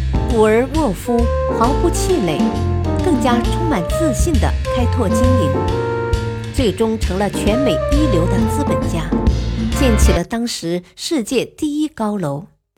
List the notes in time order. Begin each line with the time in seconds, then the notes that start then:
Already playing: C2
0.13 A3 C4 D#4 G4 A4, kick, ride
0.29 A1, kick, ride
0.74 G1, kick, hi-hat pedal, ride
1.04 B4, muted upright bass stroke
1.18 D2 C5, kick, ride
1.48 A3 C4 D4 F#4 A4 A#4
1.63 A1 A4, kick, hi-hat pedal, ride
1.94 G4, ride
2.08 G1 F4, kick, ride
2.38 G3 A#3 D4 F4 A4, snare, ride
2.53 F1, kick, hi-hat pedal
2.84 G3 A#3 D4 D#4 F4 G4, ride
2.98 A1 D4, kick, ride
3.13 snare
3.29 F4, snare
3.44 A#1 A4, kick, hi-hat pedal, ride
3.74 D5, muted upright bass stroke
3.89 C2 D#5, kick, ride
4.19 kick
4.33 D#2, kick, hi-hat pedal, ride
4.50 C2
4.64 A#1 C5, ride
4.78 F2 A4, kick
5.09 C5, snare
5.23 F#2, kick, hi-hat pedal, ride
5.53 A#3 C4 D4 F4 F#4 A4
5.68 A#2 A#4, kick, ride
6.13 A2, kick, hi-hat pedal, ride
6.44 ride
6.57 G2, kick, ride
7.02 D2, kick, hi-hat pedal, ride
7.33 G3 C4 D4 D#4 A#4, ride
7.47 C2, kick, ride
7.51 D#5
7.80 D5
7.91 A#1, kick, hi-hat pedal, ride
7.97 C5
8.24 A#4
8.37 F1, snare
8.41 A4
8.67 C5, mid tom
8.82 G1, hi-hat pedal, mid tom
9.11 A#3 C4 D4 F4 A4, mid tom
9.26 A#1, kick, crash
9.58 snare
9.72 C2 F3 A3 C4 D4 F4 C5, kick, hi-hat pedal, ride
10.02 F3 A3 C4 D4 F4 A4 D5, kick, crash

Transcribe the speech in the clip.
伍尔沃夫毫不气馁，更加充满自信地开拓经营，最终成了全美一流的资本家，建起了当时世界第一高楼。